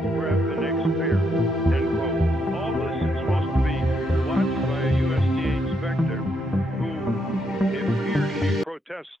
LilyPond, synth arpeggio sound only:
\new Staff \with { instrumentName = "Synth arpeggio sound" } { \clef bass \time 4/4 \key c \mixolydian \tempo 4 = 111 a,8 g,8 bes8 e8 g,8 bes,8 e,8 a,8 | e,8 g8 c8 e,8 g,8 c,8 e,8 e,8 | g8 c8 e,8 g,8 c,8 g,8 e8 g,8 | g,8 c8 bes,8 g8 g8 bes,8 d8 g,8 | }